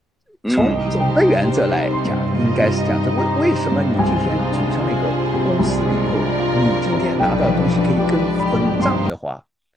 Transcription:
0.57 C2 C3 G3 D#4 G4 C5 D#5
0.86 G3
1.00 G5
1.15 D#4
1.44 D4 D#4 G4
1.76 D#4
1.92 C4 C6
2.05 G2
2.34 G3 D#4 F4 D#5
2.62 G2
2.77 D#4
2.88 D#4
3.17 G3 D#4 G4 C5 A#5
3.45 D#4
3.58 D4
3.71 G2
3.99 C2 C3 G#3 C4 F4 C5 G#5
4.26 G#3
4.38 D#4
4.52 D4
4.80 G#3 F4 G#4
5.05 D4
5.21 G3
5.33 C3
5.59 C2 F3 F4 G#4 D5
5.86 G#3
6.00 A#4
6.13 D4
6.39 F4
6.66 D4
6.93 C3
7.20 B1 B2 G3 D4 B4 D5 G5
7.47 F3
7.73 D4
7.98 G#2 F3 G4 B4
8.25 D4
8.39 G4 B5
8.52 B2
8.79 G2 D#3 D#4 G4 C5 C6

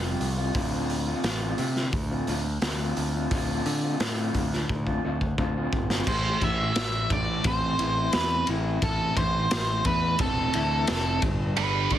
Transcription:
Already playing: F1 F3
0.03 G3 C4 F4
0.20 C2, open hi-hat
0.37 G3 C4 F4
0.54 D2 D3 A3 C4 F4, kick, open hi-hat
0.90 open hi-hat
1.06 A3 C4 F4
1.24 A1 D3 A3 C4 F4, snare, open hi-hat
1.58 C3 D3 A3 C4 F4, open hi-hat
1.76 muted clean electric guitar stroke, snare
1.93 D2, kick, open hi-hat
2.10 A3 C4 F4
2.27 D2 D3 A3 C4 F4, open hi-hat
2.45 muted clean electric guitar stroke
2.62 D2 D3 A3 C4 F4, snare, open hi-hat
2.80 A3 C4 F4
2.97 D2, open hi-hat
3.14 A3 C4 F4
3.31 D2 D3 A3 C4 F4, kick, open hi-hat
3.66 D3, open hi-hat
3.83 A3 C4 F4
4.00 A2 D3 A3 C4 F4, snare, open hi-hat
4.34 D2 D3 A3 C4 F4, kick, open hi-hat
4.52 muted clean electric guitar stroke, snare
4.69 D2, kick
4.86 A3 C4 F4, kick
5.03 D2 D3 A3 C4 F4
5.21 muted clean electric guitar stroke, kick
5.38 D2 D3 A3 C4 F4, kick
5.56 A3 C4 F4
5.73 G1, kick
5.90 A3 C4 F4, snare
6.07 A1 A2 C5, kick, crash
6.41 A1 E3 E5, kick, ride
6.76 A1 E3, snare, ride
7.10 A1 A3 D5, kick, ride
7.44 A1 C4 C5, kick, ride
7.79 A1 E4, ride
8.13 E2 C4 B4, snare, ride
8.47 A1 E4, ride
8.82 A1 A2 A4, kick, ride
9.17 A1 E3 C5, kick, ride
9.51 A1, snare, ride
9.85 E2 A3 B4, kick, ride
10.19 E1 C4 A4, kick, ride
10.53 D2 E4, ride
10.87 F1 C4, snare, ride
11.22 G1 G2, kick, ride
11.57 G1 G2 D3 G3 B4, ride
11.90 G1 G2 D3 D5, kick, ride

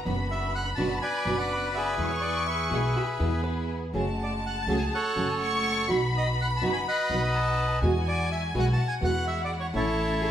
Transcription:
Already playing: B4
0.05 F#1 B2 F#3 B3 D4 F#4 B5
0.31 E5
0.55 F#5
0.65 B5
0.75 F#1 B2 F#3 B3 D4 F#4 A5
1.02 B4 D5 G#5
1.25 F#1 B2 F#3 B3 D4 F#4
1.38 B4 D5 F#5
1.75 G#4 B4 E5
1.97 E2 B2 E3 G#3 B3 E4 G#4 C#6
2.09 C#5
2.21 D5
2.46 G#4 B4 E5
2.69 B1 B2 E3 G#3 B3 E4 G#4
2.96 G#4 B5
3.19 E2 B2 E3 G#3 B3 E4 G#4
3.44 B4
3.93 F#1 C#3 F#3 G#3 A3 C#4 F#4 G#4 A5
4.23 D5
4.47 F#5
4.62 A5
4.67 C#2 C#3 F#3 A3 C#4 F#4 G#4
4.78 G#5
4.94 A4 C#5 F#5
5.16 F#1 C#3 F#3 A3 C#4 F#4 G#4 G#5
5.40 C#6
5.87 B1 B2 F#3 B3 D#4 F#4 B5
6.17 D#5
6.41 F#5
6.57 A5
6.61 F#1 B2 F#3 B3 D#4 F#4
6.73 G#5
6.88 B4 D#5 F#5
7.10 B1 B2 F#3 B3 D#4 F#4
7.33 A5
7.80 E2 B2 E3 G#3 B3 E4 F#4 G#5
8.08 D5
8.32 E5
8.53 B1 B2 E3 G#3 B3 E4 F#4
8.59 F#5
8.73 F#5 A5
8.88 G#5
9.01 E2 B2 E3 G#3 B3 E4 F#4 F#5
9.28 E5
9.45 D5
9.60 C#5
9.74 A1 E3 A3 C#4 E4 A4 C#5 A5
10.22 G#4 A5

